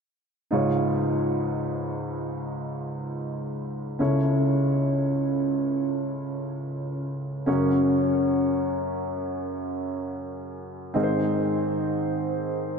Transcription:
0.51 C#2 G#2 D#4 F4 G#4 C#5
3.99 C#2 C#3 C#4 E4 A4 C#5
7.46 F#2 C#3 C#4 F#4 A#4 C#5
10.94 G#2 D#3 C4 D#4 G#4 A#4
11.03 C5

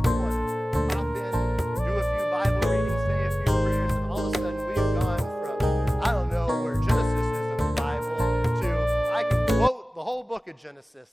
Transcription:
0.04 A#1 A#2 A#3 D4 A4 C5, cajon bass, shaker
0.31 shaker
0.47 cajon slap, shaker
0.73 D2 A#2 A#3 D4 A4 C5, cajon bass, shaker
0.90 A#4, finger snap, cajon slap, shaker
1.16 shaker
1.32 A#1 A#2 A#3 D4 C5 A5, shaker
1.59 A#2, cajon bass, shaker
1.76 A#1 D5, cajon slap, shaker
2.02 shaker
2.19 cajon slap, shaker
2.45 A#1, cajon bass, shaker
2.61 A1 A2 A3 G#4 B4 C5, finger snap, cajon slap, shaker
2.66 C#5
2.89 A1, shaker
3.05 F#1, cajon slap
3.31 shaker
3.46 G#1 G#3 D#4 G4 A#4 C5, cajon bass, shaker
3.51 C5
3.72 shaker
3.89 cajon bass, shaker
4.16 G#3 D#4 G4 A#4 C5, shaker
4.33 C5, finger snap, cajon slap, shaker
4.58 shaker
4.75 G#1 G#3 D#4 G4 A#4 D5, cajon slap, shaker
5.01 cajon bass, shaker
5.18 G#4, cajon bass, shaker
5.44 shaker
5.60 C2 G#3 D#4 A#4 D#5 G5, cajon bass, shaker
5.87 cajon bass, shaker
6.05 B1, finger snap, cajon slap, shaker
6.31 A#1, shaker
6.48 B2 B3 D#4 A#4 C#5, cajon slap
6.74 G#1, shaker
6.89 A#1 A#2 A#3 D4 A4 C5, cajon bass, shaker
7.16 shaker
7.33 cajon slap, shaker
7.59 D2 A#2 A#3 D4 A4 C5, cajon bass, shaker
7.72 A4
7.77 A#4, finger snap, cajon slap, shaker
8.02 shaker
8.18 A#1 A#2 A#3 D4 C5 A5, cajon slap, shaker
8.44 A#2, cajon bass, shaker
8.62 A#1 D5, cajon slap, shaker
8.88 shaker
9.05 cajon slap, shaker
9.31 A#1, cajon bass, shaker
9.47 A1 A2 A3 C#4 G#4 B4 C#5, finger snap, cajon slap, shaker

